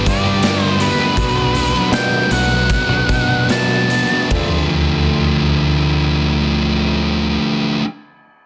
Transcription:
0.06 G2 D3 G3 B3 D4 D5, muted clean electric guitar stroke, kick, closed hi-hat
0.24 G3 B3 D4 G4
0.41 G2 D3 G3 B3 D4 G4, snare, closed hi-hat
0.63 C5
0.79 D3 G3 B3 D4 G4 B4, closed hi-hat
0.98 G3 B3 D4 G4
1.16 B1 B2 F#3 B3 D4 F#4, kick, closed hi-hat
1.54 B2 F#3 B3 D4, closed hi-hat
1.74 F#3 B3 D4
1.91 B2 F#3 B3 D4 G5, snare, closed hi-hat
2.30 B1 B2 F#3 B3 D4 F#4 F#5, closed hi-hat
2.50 F#3 B3 D4, muted clean electric guitar stroke
2.69 kick, closed hi-hat
2.89 B1 F#3 B3 D4 F#4
3.09 B2 F#3 B3 D4, muted clean electric guitar stroke, kick, closed hi-hat
3.29 B3 D4 F#4
3.49 B2 F#3 B3 D4 F#4 A5, snare, closed hi-hat
3.89 B2 F#3 B3 D4 F#4, closed hi-hat
4.10 F#3 B3 D4 F#4
4.31 D2 D3 F3 A3 D4, kick, floor tom, ride bell
4.35 F4

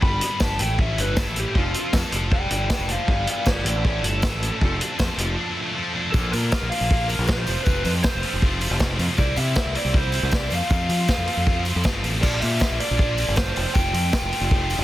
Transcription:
0.01 G1 G3 B3 D4 B4 B5, kick
0.21 B3, closed hi-hat
0.40 G1 G4 A5, kick, snare, tambourine
0.58 A1 A2 A3 C#4 E4 A4 G5, closed hi-hat
0.79 C#4 E5, kick
0.98 G1 A3 B4, closed hi-hat
1.17 E4 A4, kick, snare, tambourine
1.27 A1
1.36 C#4 G4, closed hi-hat
1.54 F1 F3 A3 C4 F4 A4, kick
1.74 C4, closed hi-hat
1.93 F2 A4, kick, snare, tambourine
2.11 F1 D3 F3 D4 F4 A4, closed hi-hat
2.30 D4 D5 G5, kick
2.50 G1 A3 D5 G5, closed hi-hat
2.68 E4 D5, kick, snare, tambourine
2.73 G5
2.79 F1
2.88 D4 C5 F5, closed hi-hat
3.07 G1 G2 G3 B3 D4 B4 D5 F5, kick
3.27 B3 D5 F5, closed hi-hat
3.46 G1 G4 A#4 D5, kick, snare, tambourine
3.64 A1 A2 A3 C#4 E4 A4 D5, closed hi-hat
3.84 C#4 A4 D5, kick
4.03 G1 A3 A4, closed hi-hat
4.22 E4, kick, snare, tambourine
4.32 A1
4.42 C#4, closed hi-hat
4.61 F1 F3 A3 C4 F4 A4, kick
4.80 D4, closed hi-hat
4.99 F2 C5, kick, snare, tambourine
5.17 F1 D3 F3 D4 F4 A4, closed hi-hat
5.37 D4
5.56 A3
5.75 F3 A3 C4 F4 A4
5.93 D4
6.12 A#1 A#2 D3 F3 A#3 D4 F4 A4, kick, tambourine
6.31 A#2 A#3 D4 F4 A#4, open hi-hat, tambourine
6.51 D3 F3 A#3 D4 F4, kick, snare, tambourine
6.62 A#1
6.69 A#3 D4 F4 F5, open hi-hat, tambourine
6.81 A#1
6.89 F3 A#3 D4 F4, kick, tambourine
7.08 A#3 D4 F4 A#4, open hi-hat, tambourine
7.19 A#1
7.25 A#2 D3 A#3 C5, kick, snare, tambourine
7.29 D4 F4
7.46 F1 F2 C3 F3 A3 C4 F4, open hi-hat, tambourine
7.64 F1 F2 C3 F3 A3 C4 B4, kick, tambourine
7.68 F4
7.84 F2 F3 A3 C4 F4 B4, open hi-hat, tambourine
8.03 F3 A3 C4 F4 C5, kick, snare, tambourine
8.15 F1
8.22 F3 A3 C4 F4, open hi-hat, tambourine
8.33 F1
8.41 F3 A3 C4 F4, kick, tambourine
8.60 F3 A3 C4 F4, open hi-hat, tambourine
8.71 F1
8.79 F2 C3 F3 A3 C4 F4, kick, snare, tambourine
8.98 F2 F3 A3 C4 F4, open hi-hat, tambourine
9.17 C2 C3 E3 G3 C4 E4 D5, kick, tambourine
9.36 C3 G3 C4 E4 E5, open hi-hat, tambourine
9.55 C3 E3 G3 C4 E4, kick, snare, tambourine
9.65 C2
9.74 G3 C4 E4 D5, open hi-hat, tambourine
9.85 C2
9.93 C3 G3 C4 E4, kick, tambourine
9.97 C5
10.12 G3 C4 E4, open hi-hat, tambourine
10.23 C2
10.31 C3 E3 G3 C4 E4 D5, kick, snare, tambourine
10.50 F2 C3 F3 A3 C4 F4, open hi-hat, tambourine
10.55 F5
10.70 F2 C3 F3 A3 C4 F4, kick, tambourine
10.89 F3 A3 C4 F4, open hi-hat, tambourine
11.08 F3 A3 C4 F4, kick, snare, tambourine
11.18 F2
11.27 F3 A3 C4 F4, open hi-hat
11.37 F2
11.45 F3 A3 C4 F4, kick, tambourine
11.65 F3 A3 C4 F4, open hi-hat, tambourine
11.76 F2
11.84 G1 F2 C3 F3 A3 C4 F4, kick, snare, tambourine
12.02 A1 F3 A3 C4 F4, open hi-hat, tambourine
12.22 A#1 A#2 D3 F3 A#3 D4 F4 D5, kick, crash, tambourine
12.41 A#2 A#3 D4 F4 E5, open hi-hat, tambourine
12.59 D3 F3 A#3 D4 F4, kick, snare, tambourine
12.70 A#1
12.78 A#3 D4 F4 D5, open hi-hat, tambourine
12.91 A#1
12.97 F3 A#3 D4 F4, kick, tambourine
13.17 A#3 D4 F4, open hi-hat, tambourine
13.28 G1
13.36 A#2 D3 F3 A#3 D4 F4 C5, kick, snare, tambourine
13.55 F1 F2 C3 F3 A3 C4 F4, open hi-hat, tambourine
13.74 F1 F2 C3 F3 A3 C4 F4 G5, kick, tambourine
13.92 F2 F3 A3 C4 F4, open hi-hat, tambourine
14.12 F3 A3 C4 F4, kick, snare, tambourine
14.21 F1
14.31 F3 A3 C4 F4, open hi-hat, tambourine
14.41 F1
14.49 F3 A3 C4 F4, kick, tambourine
14.69 F3 A3 C4 F4, open hi-hat, tambourine
14.78 F1

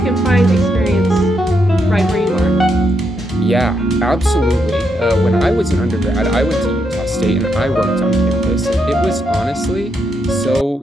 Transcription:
Already playing: F2 G#3 A#3 C4 C#4 F4
0.02 G#4
0.15 snare
0.26 F#2, kick, hi-hat pedal, ride
0.36 snare
0.44 G#3 A#3 C4 C#4 F4, snare, ride
0.49 C5
0.56 G#2, kick, snare, ride
0.61 C#5
0.75 kick
0.80 C5
0.86 F#2, kick, hi-hat pedal, ride
0.92 A#4
1.05 F#3 A3 C4 D#4 F4, ride
1.10 G#4
1.16 F2, kick, ride
1.22 A4
1.38 F#4
1.47 G2, kick, hi-hat pedal, ride
1.51 F4
1.66 F#3 A3 C4 D#4 E4 F4
1.78 F#2, kick, ride
1.82 D#4
1.98 F#4, snare
2.08 E2 A4, kick, hi-hat pedal, ride
2.26 F#3 A#3 C#4 D#4 F4 C5, ride
2.38 D#2 F#3 A#3 C#4 D#4 F4, kick, ride
2.43 C#5
2.60 F#5
2.69 C2, kick, hi-hat pedal, ride
2.99 A#1, kick, ride
3.18 snare
3.29 G#1 F#3 A#3 C#4 D#4 F4, kick, hi-hat pedal, ride
3.60 A#1, kick, ride
3.77 G#3 A#3 C4 C#4 F4
3.90 C2, kick, hi-hat pedal, ride
4.20 C#2, kick, ride
4.25 G#4
4.42 A#4
4.50 D#2 C5, kick, hi-hat pedal, ride
4.69 C#5, ride
4.80 F2, kick, ride
4.85 C5
5.02 A#4
5.10 F#2 A4, kick, hi-hat pedal, ride
5.33 F4
5.41 D#2, kick, ride
5.59 F#3 A3 C4 D#4 F4
5.70 F2, kick, hi-hat pedal, ride
5.90 G#3 A#3 C4 C#4 G#4, ride
6.02 A#1, kick, ride
6.13 snare
6.22 A#4, snare
6.32 C2 C5, kick, hi-hat pedal, ride
6.51 G#3 A#3 C4 C#4 F4 C#5, snare, ride
6.62 C#2 A#4, kick
6.85 C5
6.92 A#1, kick, hi-hat pedal, ride
7.11 F#3 A#3 C#4 D#4 F4, muted upright bass stroke
7.22 F#1, kick, ride
7.40 C5, ride
7.52 G#1, kick, hi-hat pedal, ride
7.57 C#5
7.72 F#3 A#3 C#4 D#4 F4 D#5
7.83 A#1, kick, ride
7.87 C5
8.01 F#3 A#3 C#4 D#4 F4 C#5
8.12 C#2, kick, hi-hat pedal, ride
8.31 G#3 A#3 C4 C#4 F4, ride
8.43 A#1, kick, ride
8.61 muted upright bass stroke, snare
8.65 C#5
8.72 D#2, kick, hi-hat pedal, ride
8.78 D#5
8.92 G#3 A#3 C4 C#4 F4 F5, ride
9.04 F2, kick, ride
9.08 C#5
9.26 F5
9.34 G#2, kick, hi-hat pedal, ride
9.52 G#3 A#3 C4 C#4 F4, muted upright bass stroke
9.64 A#2, kick, ride
9.94 A#2 G#3 A#3 C4 C#4 F4, kick, hi-hat pedal, ride
10.12 ride
10.24 G#2, kick, ride
10.29 C#5
10.44 D5, ride
10.55 F2, kick, hi-hat pedal, ride

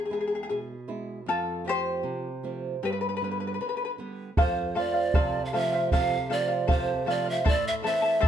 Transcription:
Already playing: E2
0.06 G#4
0.10 G#3 B3 E4 G#4
0.21 G#4
0.28 G#4
0.35 G#4
0.43 G#4
0.49 B2 G#4
0.88 G#3 B3 E4
1.26 F2 F4 A4
1.65 F3 A3 C4 G4
1.69 C5
2.03 C3
2.43 F3 A3 C4
2.83 G2 G4 B4
2.93 B4
3.01 B4
3.09 B4
3.17 B4
3.21 D3 G3 B3 B4
3.31 B4
3.40 B4
3.47 B4
3.54 B4
3.60 D3 B4
3.69 B4
3.77 B4
3.85 B4
3.98 D3 G3 B3
4.37 F2 A4 C5 F5, bombo low
4.75 F3 A3 C4 A4 C5 D5 F5
4.94 C5 F5
5.14 C3 A4 C5 F5, bombo low
5.45 F5
5.53 F3 A3 C4 A4 C5 E5 F5
5.73 C5 F5
5.92 C3 A4 C5 F5, bombo low
6.29 F3 A3 C4 A4 C5 D5 F5
6.48 C5 F5
6.67 C3 A4 C5 F5, bombo low
7.06 F3 A3 C4 A4 C5 D5 F5
7.26 C5 F5
7.30 E5
7.44 A2 E4 A4 C5 D5 E5 A5, bombo low
7.68 E5
7.83 E3 A3 C4 E4 A4 E5 A5
8.02 E4 A4 A5
8.20 E2 E4 A4 C5 E5 A5, bombo low

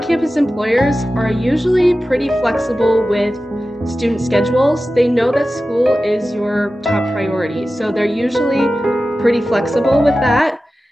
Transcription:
Already playing: G#2 B3 D#4 G#4 B4 D#5 E5 F#5 G#5 A#5
0.10 B3
0.46 G#3
0.78 B1 G#5
1.14 B2
1.46 B3
1.79 D#4
2.16 G#4
2.29 D#5
2.49 D#4
2.54 C#5
2.81 G#4 B4
3.16 B3
3.51 G#3
3.81 E2
4.21 B2
4.34 B4
4.53 B3
4.87 E4
5.21 G#4
5.33 C#5
5.54 E4
5.86 G#4 D#5
6.22 B3
6.55 G#3
6.86 G#2 E5
7.22 E3
7.56 B3
7.89 E4
8.20 B3
8.35 B4
8.55 G#3
8.59 A#4
8.84 B3 G#4
9.20 G#3
9.46 A#4
9.55 E3
9.62 B4
9.73 C#5
9.85 E5
9.91 C#2 D#5
10.00 E5
10.07 F#5
10.16 G#5
10.25 G#2 F#5

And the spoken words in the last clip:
campus employers are usually pretty flexible with student schedules. They know that school is your top priority. So they're usually pretty flexible with that.